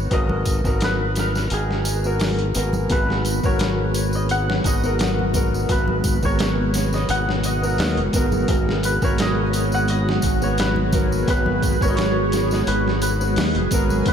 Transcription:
Already playing: felt piano B3 F#4 C#5, santur B4 C#5
0.10 fingered electric bass G#1, felt piano B3 F#4 A#4, santur D#5, kick, closed hi-hat, tambourine
0.29 low conga
0.45 kick, closed hi-hat, tambourine
0.64 fingered electric bass G#1, felt piano B3 F#4 A#4, kick, tambourine
0.81 santur B4, snare, closed hi-hat, tambourine
1.16 santur A#4, snare, closed hi-hat, tambourine
1.35 snare, tambourine
1.50 fingered electric bass G#1, santur G#4, closed hi-hat, tambourine
1.71 snare
1.85 closed hi-hat, tambourine
2.04 felt piano B3 F#4 A#4, tambourine
2.20 snare, open hi-hat, tambourine
2.39 closed hi-hat
2.54 fingered electric bass G#1, felt piano B3 F#4 A#4, closed hi-hat, tambourine
2.73 tambourine, low conga
2.90 fingered electric bass G#1, string machine G#3 B3 F#4, felt piano B3 F#4 B4, synth texture G#4, santur B4, kick, closed hi-hat, tambourine
3.10 snare
3.25 closed hi-hat, tambourine
3.43 fingered electric bass G#1, felt piano B3 F#4 A#4, santur C#5, kick, tambourine
3.59 snare, closed hi-hat, tambourine
3.94 closed hi-hat, tambourine
4.13 santur D#5, tambourine
4.29 santur F#5, closed hi-hat, tambourine
4.50 snare
4.64 fingered electric bass G#1, santur D#5, kick, closed hi-hat, tambourine
4.83 felt piano B3 F#4 A#4, tambourine
4.99 snare, closed hi-hat, tambourine
5.19 low conga
5.34 felt piano B3 F#4 A#4, kick, closed hi-hat, tambourine, low conga
5.54 tambourine
5.69 fingered electric bass G#1, felt piano B3 F#4 B4, santur B4, kick, closed hi-hat, tambourine
5.88 low conga
6.04 kick, closed hi-hat, tambourine
6.23 fingered electric bass G#1, felt piano B3 F#4 A#4, santur C#5, kick, tambourine
6.39 snare, closed hi-hat, tambourine
6.74 snare, closed hi-hat, tambourine
6.93 santur D#5, snare, tambourine
7.09 fingered electric bass G#1, santur F#5, closed hi-hat, tambourine
7.29 snare
7.43 santur D#5, closed hi-hat, tambourine
7.62 felt piano B3 F#4 A#4, tambourine
7.78 fingered electric bass D#2, snare, open hi-hat, tambourine
7.97 fingered electric bass F#1, closed hi-hat
8.13 fingered electric bass G#1, felt piano B3 F#4 A#4, kick, closed hi-hat, tambourine
8.32 tambourine, low conga
8.48 fingered electric bass G#1, felt piano B3 F#4 A#4, kick, closed hi-hat, tambourine
8.69 snare
8.83 santur B4, closed hi-hat, tambourine
9.02 fingered electric bass G#1, felt piano B3 F#4 A#4, santur C#5, kick, tambourine
9.18 santur D#5, snare, closed hi-hat, tambourine
9.53 closed hi-hat, tambourine
9.72 santur F#5, tambourine
9.88 santur D#5, closed hi-hat, tambourine
10.09 snare
10.22 fingered electric bass G#1, kick, closed hi-hat, tambourine
10.41 felt piano B3 F#4 B4, santur C#5, tambourine
10.58 santur B4, snare, closed hi-hat, tambourine
10.76 low conga
10.92 felt piano B3 F#4 A#4, kick, closed hi-hat, tambourine, low conga
11.12 tambourine
11.28 fingered electric bass G#1, felt piano B3 F#4 B4, santur B4, kick, closed hi-hat, tambourine
11.46 low conga
11.62 kick, closed hi-hat, tambourine
11.81 fingered electric bass G#1, felt piano B3 F#4 A#4, santur C#5, kick, tambourine
11.89 santur D#5
11.96 santur C#5, snare, closed hi-hat, tambourine
12.32 snare, closed hi-hat, tambourine
12.51 santur D#5, snare, tambourine
12.67 fingered electric bass G#1, santur B4, closed hi-hat, tambourine
12.88 snare
13.02 santur B4, closed hi-hat, tambourine
13.21 felt piano B3 F#4 B4, tambourine
13.36 fingered electric bass D#2, snare, open hi-hat, tambourine
13.55 fingered electric bass F#1, closed hi-hat
13.71 fingered electric bass G#1, felt piano B3 F#4 A#4, kick, closed hi-hat, tambourine
13.90 tambourine, low conga
14.06 fingered electric bass G#1, felt piano B3 F#4 B4, santur B4, string machine A#5, kick, closed hi-hat, tambourine

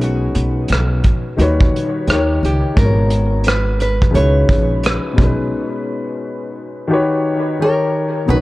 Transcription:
Already playing: upright bass B1, upright piano B2 G#3 C#4 D#4 B4
0.01 nylon-string guitar F#4, closed hi-hat
0.35 upright bass B1, closed hi-hat
0.68 upright bass B1, closed hi-hat
0.73 cross-stick
1.04 kick, closed hi-hat
1.37 upright bass D#2, upright piano D#3 G3 D#4 F#4, closed hi-hat
1.41 upright piano B4 C#5
1.61 kick
1.76 closed hi-hat
2.07 upright bass D#2, upright piano D#3 D#4 G4, cross-stick, closed hi-hat
2.12 upright piano A#4 C#5
2.43 upright bass C#2, nylon-string guitar G4, closed hi-hat
2.74 upright bass G#1, upright piano G#3 F#4, kick, closed hi-hat
2.79 upright piano B3 G#4, nylon-string guitar A#4
2.85 upright piano C#5
3.10 closed hi-hat
3.44 nylon-string guitar B4, closed hi-hat
3.48 cross-stick
3.80 nylon-string guitar B4, closed hi-hat
4.02 kick
4.11 upright bass C#2, upright piano C#3 G#3 D#4 E4
4.15 upright piano F#4 B4, nylon-string guitar C#5, closed hi-hat
4.49 upright bass A#1, kick, closed hi-hat
4.83 cross-stick, closed hi-hat
5.13 upright piano B2 G#3
5.18 upright bass B1, upright piano C#4 D#4, kick, closed hi-hat
5.24 upright piano B4
6.88 upright piano D#3 D#4 F#4 G4
6.92 upright piano B4 C#5
7.59 upright piano D#3 D#4 G4 A#4, nylon-string guitar A#4
7.64 upright piano C#5
8.25 upright bass B1, upright piano B2 B3, pipe organ B3 C#4 D#4
8.30 upright piano D#4 B4, nylon-string guitar B4
8.36 upright piano C#5

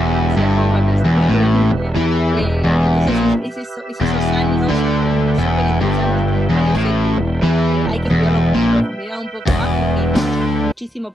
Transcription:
Already playing: picked electric bass E1, overdriven electric guitar E2, tonewheel organ E4 G4 B4 E5
0.37 picked electric bass G1, overdriven electric guitar G2
1.04 picked electric bass E1, overdriven electric guitar E2
1.29 picked electric bass A1, overdriven electric guitar A2, tonewheel organ G4 B4 E5
1.71 picked electric bass E1, overdriven electric guitar E2
1.96 picked electric bass E2, overdriven electric guitar E3
2.39 picked electric bass E1, overdriven electric guitar E2
2.64 picked electric bass E1, overdriven electric guitar E2
3.08 picked electric bass A#1, overdriven electric guitar A#2
4.01 picked electric bass E1, overdriven electric guitar E2, tonewheel organ B4 E5 G5
4.69 picked electric bass D2, overdriven electric guitar D3
5.38 picked electric bass E1, overdriven electric guitar E2
5.81 picked electric bass G1, overdriven electric guitar G2
6.49 picked electric bass E1, overdriven electric guitar E2
6.75 picked electric bass A1, overdriven electric guitar A2, tonewheel organ C5 F5 G#5
6.95 tonewheel organ B4 E5 G5
7.18 picked electric bass E1, overdriven electric guitar E2
7.43 picked electric bass E2, overdriven electric guitar E3
7.86 picked electric bass E1, overdriven electric guitar E2
8.10 picked electric bass E1, overdriven electric guitar E2
8.54 picked electric bass A#1, overdriven electric guitar A#2
9.47 picked electric bass E1, overdriven electric guitar E2, tonewheel organ B4 E5 G5, kick, open hi-hat
10.15 picked electric bass D2, overdriven electric guitar D3, snare, open hi-hat

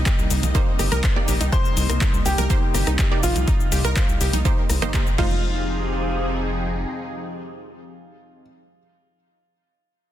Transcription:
Already playing: analog synth pad C3 G3 A#3 D#4 D#5, grand piano D#5
0.06 synth pluck G4, kick, clap, closed hi-hat, shaker
0.19 analog synth bass C2, shaker
0.30 analog synth bass C2, open hi-hat, shaker
0.43 analog synth bass C2, closed hi-hat, high conga, low conga, shaker
0.55 synth pluck A#3 D#4 G4 C5, kick, closed hi-hat, shaker
0.79 analog synth bass G1, synth pluck G4, cross-stick, open hi-hat, high conga, shaker
0.92 analog synth bass C2, synth pluck A#4, cross-stick, closed hi-hat, high conga, low conga, shaker
1.04 synth pluck C5, kick, clap, closed hi-hat, shaker
1.16 synth pluck A#3 D#4 G4 D5
1.28 analog synth bass A#1, synth pluck G4, open hi-hat, shaker
1.41 analog synth bass C2, synth pluck D#4, closed hi-hat, shaker
1.52 synth pluck G4, grand piano C5, kick, closed hi-hat, shaker
1.65 shaker
1.77 analog synth bass C2, open hi-hat, shaker
1.89 analog synth bass C2, cross-stick, closed hi-hat, shaker
2.01 synth pluck D#4, kick, clap, closed hi-hat, shaker
2.14 analog synth bass C2, shaker
2.26 analog synth bass C2, grand piano G4, synth pluck G4, open hi-hat, shaker
2.38 analog synth bass C2, synth pluck A#4, closed hi-hat, high conga, low conga, shaker
2.50 synth pluck A#3 D#4 G4 C5, kick, closed hi-hat, shaker
2.74 analog synth bass G1, synth pluck G4, cross-stick, open hi-hat, shaker
2.87 analog synth bass C2, synth pluck D#4, cross-stick, closed hi-hat, shaker
2.99 synth pluck G4, kick, clap, closed hi-hat, shaker
3.12 synth pluck A#3 D#4 G4 D5
3.23 analog synth bass A#1, grand piano F4, open hi-hat, shaker
3.36 analog synth bass C2, closed hi-hat, low conga, shaker
3.48 synth pluck D#4, kick, closed hi-hat, shaker
3.60 shaker
3.72 analog synth bass C2, synth pluck G4, open hi-hat, shaker
3.85 analog synth bass C2, synth pluck A#4, cross-stick, closed hi-hat, shaker
3.96 synth pluck C5, kick, clap, closed hi-hat, shaker
4.09 analog synth bass C2, shaker
4.21 analog synth bass C2, synth pluck G4, open hi-hat, shaker
4.33 analog synth bass C2, synth pluck D#4, closed hi-hat, high conga, low conga, shaker
4.45 synth pluck A#3 D#4 G4 C5, kick, closed hi-hat, shaker
4.69 analog synth bass C2, cross-stick, open hi-hat, high conga, shaker
4.82 analog synth bass G1, synth pluck A#3 D#4 G4 C5, cross-stick, closed hi-hat, high conga, low conga, shaker
4.94 synth pluck A#3 D#4 G4 C5, kick, clap, closed hi-hat, shaker
5.07 shaker
5.18 analog synth bass F1, analog synth pad F3 C4 D#4 G4 G#4, synth pluck G#3 D#4 F4 C5, grand piano F4, kick, crash
5.31 low conga

